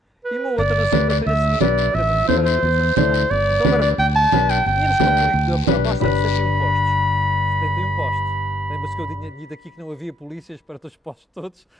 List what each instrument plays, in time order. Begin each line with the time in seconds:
0.25 clarinet B4
0.58 fingered electric bass G1, clarinet D5, high conga, long guiro
0.92 fingered electric bass D2, upright piano D4 G4 B4, high conga, short guiro
1.10 clarinet D5, short guiro
1.26 fingered electric bass D2, clarinet E5, high conga, long guiro
1.60 fingered electric bass B1, upright piano D4 G4 B4, clarinet D5, high conga, short guiro
1.78 short guiro
1.94 fingered electric bass A1, clarinet E5, high conga, long guiro
2.28 fingered electric bass E2, upright piano E4 A4 C5, clarinet C5, high conga, short guiro
2.45 clarinet C5, short guiro
2.62 fingered electric bass E2, high conga, long guiro
2.96 fingered electric bass D2, upright piano E4 A4 D5, clarinet C5, high conga, low conga, short guiro
3.14 short guiro
3.30 fingered electric bass G1, clarinet D5, high conga, long guiro
3.65 fingered electric bass D2, upright piano D4 G4 B4, high conga, short guiro
3.81 clarinet D5, short guiro
3.98 fingered electric bass D2, clarinet G5, high conga, long guiro
4.16 clarinet A5
4.32 fingered electric bass B1, upright piano D4 G4 B4, high conga, short guiro
4.49 clarinet G5, short guiro
4.66 fingered electric bass G1, clarinet G5, high conga, long guiro
5.00 fingered electric bass D2, upright piano D4 G4 B4, high conga, short guiro
5.17 short guiro
5.33 fingered electric bass D2, high conga, long guiro
5.67 fingered electric bass B1, upright piano D4 G4 B4, high conga, low conga, short guiro
5.85 short guiro
6.00 fingered electric bass G1, upright piano D4 G4 B4, clarinet B5, low conga, long guiro